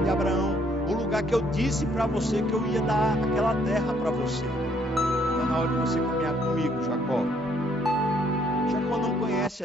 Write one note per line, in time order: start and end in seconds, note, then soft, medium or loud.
0.00 1.08 C2 medium
0.00 1.13 D#3 medium
0.00 1.13 G3 medium
0.00 2.02 D4 medium
0.00 1.13 F4 medium
0.00 1.13 A#4 medium
1.13 3.95 C2 medium
1.13 3.99 D3 medium
1.37 3.99 A3 medium
1.71 9.47 B3 medium
1.71 5.14 F#4 medium
2.26 8.04 B4 medium
3.99 6.83 C2 medium
3.99 6.87 C3 medium
4.21 9.47 G3 medium
4.37 8.03 E4 medium
4.97 9.18 E6 medium
6.87 9.47 C2 medium
6.87 9.47 D3 medium
7.73 9.47 F#4 medium
7.86 9.47 A4 medium
7.86 9.47 A5 medium